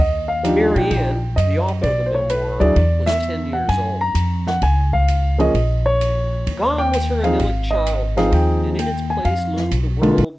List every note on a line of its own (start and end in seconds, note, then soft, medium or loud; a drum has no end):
0.00 0.72 D#2 medium
0.00 0.30 D#5 medium
0.28 0.76 F5 medium
0.43 1.15 F3 medium
0.43 1.16 D4 soft
0.43 1.16 D#4 soft
0.43 1.16 G4 medium
0.43 hi-hat pedal soft
0.43 ride medium
0.76 0.90 A#2 medium
0.76 0.89 G5 medium
0.76 ride soft
0.91 1.34 A#1 medium
0.91 1.34 G5 medium
0.91 kick soft
0.91 ride medium
1.36 1.80 F#2 medium
1.36 1.80 D#5 medium
1.36 hi-hat pedal soft
1.36 ride medium
1.68 ride soft
1.83 2.57 B1 medium
1.83 2.05 D5 medium
1.83 kick soft
1.83 ride soft
2.06 2.14 C5 medium
2.15 2.29 C#5 medium
2.30 2.62 B4 medium
2.30 hi-hat pedal soft
2.30 ride soft
2.60 2.75 D2 medium
2.60 2.74 F#3 medium
2.60 2.74 D4 medium
2.60 2.74 E4 medium
2.60 2.74 G#4 medium
2.60 3.04 D5 medium
2.60 ride soft
2.76 3.65 E2 medium
2.76 kick soft
2.76 ride medium
3.06 3.55 E5 medium
3.06 snare medium
3.06 ride medium
3.22 hi-hat pedal soft
3.53 3.67 F#5 medium
3.68 4.12 F#2 medium
3.68 3.98 G#5 medium
3.68 kick soft
3.68 ride soft
4.01 4.48 A#5 medium
4.14 4.58 F2 medium
4.14 hi-hat pedal soft
4.14 ride medium
4.47 4.62 F#5 medium
4.47 snare soft
4.62 5.50 C#2 medium
4.62 4.91 G#5 medium
4.62 kick soft
4.62 ride soft
4.93 5.36 F5 medium
4.93 kick soft
5.08 hi-hat pedal soft
5.08 ride medium
5.38 5.52 F3 medium
5.38 5.52 A#3 medium
5.38 5.53 C#4 medium
5.38 5.53 G#4 medium
5.38 5.83 D#5 medium
5.38 ride soft
5.54 6.43 A#1 medium
5.54 kick soft
5.54 ride soft
5.86 6.81 C#5 medium
6.01 hi-hat pedal medium
6.01 ride medium
6.47 7.35 D#2 medium
6.47 kick soft
6.47 ride medium
6.78 7.21 G5 medium
6.93 hi-hat pedal soft
6.93 ride medium
7.24 7.38 F3 soft
7.24 7.38 C4 soft
7.24 7.38 D#4 soft
7.24 7.38 G#4 medium
7.24 7.72 F5 medium
7.24 ride soft
7.39 8.28 G#1 medium
7.39 kick soft
7.39 ride soft
7.71 8.18 D#5 medium
7.86 hi-hat pedal medium
7.86 ride medium
8.17 8.75 F3 medium
8.17 8.75 C4 medium
8.17 8.76 D#4 medium
8.17 8.76 G#4 medium
8.17 8.33 F5 medium
8.17 snare soft
8.17 ride soft
8.32 9.21 D#2 medium
8.32 8.76 G5 medium
8.32 kick soft
8.32 ride medium
8.79 9.11 G5 medium
8.79 hi-hat pedal soft
8.79 ride medium
9.10 9.25 G#5 medium
9.25 9.68 F2 medium
9.25 9.68 F5 medium
9.25 kick soft
9.25 ride soft
9.56 snare soft
9.71 10.14 B1 medium
9.71 hi-hat pedal soft
9.71 ride medium
10.02 10.25 D3 medium
10.02 10.25 G#3 medium
10.02 10.25 A#3 medium
10.02 10.25 F4 medium
10.02 ride soft
10.17 10.25 A#1 medium
10.17 kick soft
10.17 ride medium